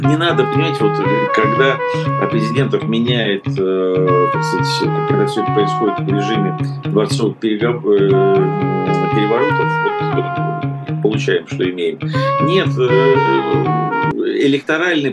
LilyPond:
<<
  \new Staff \with { instrumentName = "Trumpet" } { \time 4/4 \key des \mixolydian \tempo 4 = 119 f'8 aes'4 aes'8 ces''8 des''4 ces''8 | des''4 r2. | des''8 bes'4 aes'4 ges'4 f'8 | ges'4 r2. |
f'8 aes'4 aes'4 ces''16 bes'8. aes'8 | f'4 r2. | des''4 r8 ces''8 bes'8 aes'8 ges'8 bes'8 | }
  \new Staff \with { instrumentName = "Clean electric guitar" } { \clef bass \time 4/4 \key des \mixolydian des8 ees8 des8 ees8 des8 r16 des16 ees8 r16 ees16 | des8 ees8 des8 ees8 des8 r16 des16 r8. ees16 | des8 ees8 des8 ees8 des8 r16 des16 ees8 r16 ees16 | des8 ees8 des8 ees8 des8 r8 ees8 r16 ees16 |
des8 ees8 des8 ees8 des8 r16 des16 ees8 r16 ees16 | des8 ees8 des8 ees8 des8 r16 des16 r8. ees16 | des8 ees8 des8 ees8 des8 r16 des16 ees8 r16 ees16 | }
>>